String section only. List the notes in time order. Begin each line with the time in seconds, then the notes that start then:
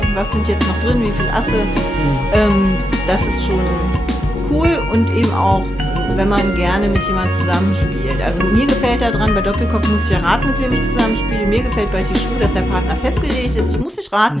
Already playing: F#3
0.03 C#3 C#4 D#4 A#4
2.35 D#3 F#3 B3
4.64 C#4
9.27 D#3 A#3
11.57 D#3 B3 F#4 A#4